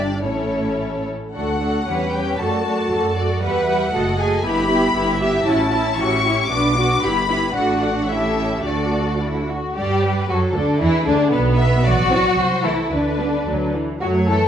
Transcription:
Already playing: double bass section G1, cello section G2, violin section D4 G4 D5, viola section D4
0.24 double bass section A1, cello section A2, viola section A3 C#4, violin section E4 A4 C#5
1.35 double bass section D2, viola section A3 D4, violin section F#4 A4 F#5
1.62 viola section A3 D4, violin section F#4 A4
1.88 double bass section E2, viola section G3 C#4, violin section G4 C#5, cello section B4
2.13 viola section G3 C#4, violin section G4 C#5 G5
2.39 double bass section F#2, viola section A3 F#4, violin section F#4 D5 A5, cello section A4
2.66 viola section A3 F#4, cello section F#4, violin section F#4 D5
2.91 double bass section F#2, viola section A3 F#4, violin section F#4 D5, cello section A4
3.17 viola section A3 F#4, violin section F#4 D5
3.42 double bass section E2, viola section G3 G4, cello section B4, violin section B4 E5 F#5
3.68 viola section G3 G4, violin section B4 E5
3.93 double bass section F#1, viola section A3 F#4, cello section A4, violin section A4 D#5
4.19 viola section A3 F#4, cello section G#4, violin section A4 D#5 G#5
4.44 double bass section G1, viola section B3 E4, violin section G4 E5 B5, cello section G4
4.70 viola section B3 E4, violin section G4 E5
4.95 double bass section G1, viola section B3 E4, cello section E4, violin section G4 E5
5.20 viola section B3 E4, cello section G4, violin section G4 E5
5.46 double bass section A1, viola section C#4 E4, violin section E4 E5 A5, cello section F#4
5.72 viola section C#4 E4, violin section E4 E5, cello section E4
5.98 double bass section A1, viola section C#4 E4, cello section F#4, violin section G4 E5 C#6
6.24 viola section C#4 E4, cello section E4, violin section G4 E5
6.50 double bass section B1, viola section B3 D4, cello section D4, violin section F#4 B4 D6
6.77 viola section B3 D4, cello section F#4, violin section F#4 B4
7.02 double bass section G1, viola section B3 E4, cello section G4, violin section G4 B4 B5
7.29 viola section B3 E4, cello section E4, violin section G4 B4
7.55 double bass section A1, viola section A3 D4, cello section F#4, violin section F#4 D5 F#5
7.82 cello section D4
8.09 viola section A3 C#4, cello section E4, violin section G4 A4 E5
8.64 double bass section D2, viola section A3 D4, cello section F#4, violin section F#4 A4 D5
9.21 violin section E4
9.51 violin section F#4
9.76 double bass section G2, viola section G3, cello section G3, violin section G4 D5
10.03 violin section B4
10.29 double bass section F#2, cello section F#3, viola section F#3, violin section F#4 A4
10.55 double bass section D2, cello section D3, viola section D3, violin section D4
10.80 double bass section E2, cello section E3, viola section E3, violin section E4 G#4
11.06 double bass section D2, cello section D3, viola section D3, violin section D4
11.31 double bass section B1, cello section B2, viola section B3, violin section B3 B4
11.58 violin section E5
11.85 double bass section A1, cello section F#3, violin section F#4 D5
12.11 viola section E3 C4
12.38 double bass section C2, violin section C5
12.64 viola section E3 A3, cello section E3, violin section E4 A4
12.92 double bass section D2, cello section D3, violin section D4 B4
13.20 viola section G3 B3
13.47 double bass section D2, viola section F#3
13.75 viola section E3
14.01 double bass section F#2, viola section F#3 A3, cello section F#3, violin section F#4 C#5
14.29 viola section E3, cello section A3, violin section A4

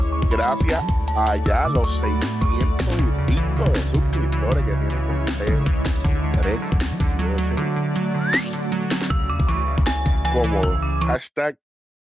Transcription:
Already playing: 808-style bass D2, ambient pad A3 F#4 D5, synth bell D6
0.12 synth bell C#6
0.22 808-style bass D2, kick
0.31 synth bell B5, closed hi-hat
0.60 808-style bass D2, kick
0.69 synth bell A5, finger snap, snare, closed hi-hat
0.80 808-style bass F#3
0.89 808-style bass D2, kick, closed hi-hat
1.08 synth bell A5, closed hi-hat
1.27 closed hi-hat
1.46 808-style bass D2, synth bell E6, kick, closed hi-hat
1.65 808-style bass D3, synth bell D6
1.75 808-style bass D2, kick
1.84 synth bell C#6, closed hi-hat
2.03 synth bell B5
2.22 808-style bass A2, finger snap, snare, closed hi-hat
2.41 808-style bass D2, synth bell C#6, kick, closed hi-hat
2.61 808-style bass D2, kick, closed hi-hat
2.80 808-style bass A2, finger snap, kick, snare, closed hi-hat, open hi-hat
2.86 snare, closed hi-hat
2.93 closed hi-hat
2.98 808-style bass C#2, synth keys C#3, ambient pad G#3 E4 C#5, kick, closed hi-hat
3.18 808-style bass E2, synth keys C#3
3.28 808-style bass C#2, kick
3.37 synth keys E3, closed hi-hat
3.56 synth keys C#3
3.66 808-style bass C#2, kick
3.75 finger snap, snare, closed hi-hat
3.94 808-style bass C#2, synth keys C#3, kick, closed hi-hat
4.13 synth keys E3, closed hi-hat
4.32 synth keys E3, closed hi-hat
4.52 808-style bass C#2, synth keys C#3, kick, closed hi-hat
4.71 synth keys C#3
4.90 synth keys E3, closed hi-hat
5.09 synth keys C#3
5.28 finger snap, snare, closed hi-hat
5.47 synth keys C#3, 808-style bass C#3, kick, closed hi-hat
5.66 808-style bass C#2, synth keys E3, kick, closed hi-hat
5.85 808-style bass C#2, synth keys E3, finger snap, kick, snare, closed hi-hat
5.91 closed hi-hat
5.96 closed hi-hat
6.00 closed hi-hat
6.04 808-style bass D2, synth keys D3, ambient pad A3 F#4 D5, kick, closed hi-hat
6.24 synth keys D3
6.34 808-style bass D2, kick
6.43 synth keys F#3, closed hi-hat
6.62 synth keys D3
6.72 808-style bass D2, kick
6.81 finger snap, snare, closed hi-hat
6.91 808-style bass F#3
7.00 808-style bass D2, synth keys D3, kick, closed hi-hat
7.19 synth keys F#3, closed hi-hat
7.38 synth keys F#3, closed hi-hat
7.57 synth keys D3, closed hi-hat
7.76 synth keys D3
7.96 synth keys F#3, closed hi-hat
8.14 synth keys D3
8.34 finger snap, snare, closed hi-hat
8.53 synth keys D3, closed hi-hat
8.72 synth keys F#3, closed hi-hat
8.91 synth keys F#3, finger snap, snare, closed hi-hat, open hi-hat
8.98 snare, closed hi-hat
9.04 closed hi-hat
9.10 808-style bass C#2, synth keys C#3, ambient pad G#3 E4 C#5, synth bell E6, kick, closed hi-hat
9.29 808-style bass E2, synth keys C#3, synth bell D6
9.40 808-style bass C#2, kick
9.48 synth keys E3, synth bell C#6, closed hi-hat
9.68 synth keys C#3
9.78 808-style bass C#2, kick
9.86 synth bell G#5, finger snap, snare, closed hi-hat
10.06 808-style bass C#2, synth keys C#3, kick, closed hi-hat
10.25 synth keys E3, synth bell G#5, closed hi-hat
10.44 synth keys E3, closed hi-hat
10.63 808-style bass C#2, synth keys C#3, synth bell E6, kick, closed hi-hat
10.82 synth keys C#3, synth bell D6
11.01 synth keys E3, synth bell C#6, closed hi-hat

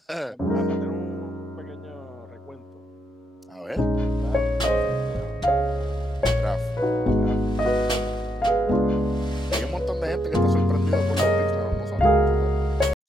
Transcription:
0.39 grand piano F#2 F#3
0.44 grand piano G#3 D#4
0.50 grand piano A#4
3.76 upright bass A#1, grand piano G#3 C#4 D#4, brush sweep
4.34 grand piano C#5
4.60 grand piano D#5, snare, hi-hat pedal
4.66 grand piano G#4 C5
4.87 upright bass C2
5.15 upright bass A1
5.42 upright bass C#2, grand piano F5, brush sweep, snare
5.48 grand piano G#4 C#5
6.23 upright bass A#1, grand piano C#5, snare, hi-hat pedal
6.77 grand piano B4
6.82 grand piano D#4 F#4
7.06 upright bass G#1, grand piano G#3 B3 D#4 F#4, brush sweep
7.59 grand piano D#5
7.65 grand piano F#4 B4
7.89 snare, hi-hat pedal
8.42 grand piano F5, snare
8.47 grand piano G#4 B4
8.67 upright bass C#2, grand piano G#3 B3, brush sweep
8.71 grand piano D4 F4
9.52 grand piano C#5, snare, hi-hat pedal
9.78 grand piano B4
10.07 grand piano G#4
10.33 upright bass F#2, grand piano C3 A#3 F4 G#4, brush sweep, snare
10.93 grand piano C#5
11.16 grand piano D#5, snare, hi-hat pedal
11.21 grand piano G#4 A#4
11.72 upright bass G2
11.98 upright bass C#2, grand piano G#3 F#4 F5, brush sweep
12.05 grand piano G#4 A#4
12.80 grand piano C#5, snare, hi-hat pedal

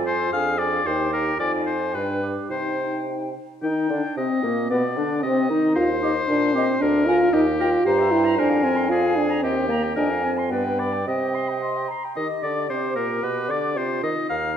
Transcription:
Already playing: bassoon F2, clarinet F4
0.06 french horn F4, oboe C5, flute G#5
0.32 bassoon F2, french horn D4, clarinet G#4, oboe F5, flute G#5
0.59 french horn D4, oboe D5, flute G#5
0.85 bassoon D#2, french horn D#4, clarinet G4, oboe C5, flute G5
1.11 french horn D#4, oboe A#4, flute G5
1.38 bassoon F2, french horn D#4, clarinet F4, oboe D5, flute G#5
1.67 oboe C5
1.93 bassoon G2, french horn D4, clarinet D4, oboe B4, flute G5
2.22 clarinet G4
2.49 bassoon C3, french horn D#4, clarinet D#4, oboe C5, flute G5
3.62 bassoon D#3, french horn D#4, flute D#4, clarinet D#4, oboe G5
3.90 bassoon D3, french horn D4, flute D4, clarinet D4
4.17 bassoon C3, french horn C4, clarinet C4, flute C4, oboe D#5
4.43 bassoon A#2, clarinet A#3, french horn A#3, flute A#4
4.69 bassoon B2, clarinet B3, french horn B3, flute B4, oboe D5
4.96 bassoon D3, clarinet D4, flute D4, french horn D4
5.21 bassoon C3, french horn C4, clarinet C4, flute C4, oboe D#5
5.50 bassoon D#3, clarinet D#4, french horn D#4, flute D#4
5.76 bassoon D#2, french horn F4, oboe C5
6.02 french horn D#4, clarinet G4, flute D#5
6.28 bassoon A#2, french horn D4
6.54 french horn C4, clarinet G4, flute D#5
6.80 bassoon D2, french horn D4, oboe A#4
7.06 french horn F4, clarinet A#4, flute G#5
7.33 bassoon D#2, french horn D#4, oboe G4
7.60 french horn F4, clarinet A#4, flute G5
7.85 bassoon G2, french horn G4, oboe C5, clarinet C5, flute A#5
7.99 clarinet E5
8.11 french horn E4, clarinet G5
8.25 clarinet A#5
8.36 bassoon F2, french horn D4, oboe A#4, clarinet C5, flute G#5
8.50 clarinet F5
8.63 french horn C4, clarinet G#5
8.76 clarinet C6
8.90 french horn F4, oboe G#4, clarinet D5
9.03 clarinet F5
9.16 french horn D4, clarinet G#5
9.30 clarinet A#5
9.43 bassoon D#2, french horn C4, oboe G4, clarinet D#5, flute G5
9.57 clarinet G5
9.69 french horn A#3, clarinet A#5
9.83 clarinet G5
9.96 bassoon F2, french horn D4, oboe A#4, clarinet D#5, flute G#5
10.11 clarinet F5
10.23 french horn C4, clarinet G#5
10.38 clarinet C6
10.50 bassoon G2, french horn B3, oboe B4, clarinet D5, flute G5
10.65 clarinet G5
10.79 oboe D5, clarinet B5
10.93 clarinet G5
11.05 bassoon C3, french horn C4, clarinet D#5, oboe D#5
11.20 clarinet G5
11.35 clarinet C6
11.49 clarinet G5
11.61 clarinet D#5, flute C6
11.77 clarinet G5
11.88 flute A#5, clarinet C6
12.05 clarinet G5
12.16 bassoon D#3, french horn D#4, clarinet G4, oboe D#5, flute D#5
12.42 bassoon D3, french horn D4, oboe D5, flute D5
12.69 bassoon C3, french horn C4, oboe C5, flute C5
12.96 bassoon A#2, french horn A#3, oboe A#4, flute A#4
13.22 bassoon B2, french horn B3, flute B4, oboe B4
13.48 bassoon D3, french horn D4, flute D5, oboe D5
13.77 bassoon C3, french horn C4, clarinet F4, oboe C5, flute C5
14.03 bassoon D#3, french horn D#4, flute D#5, oboe D#5
14.29 bassoon D#2, clarinet D#4, flute F5, oboe F5

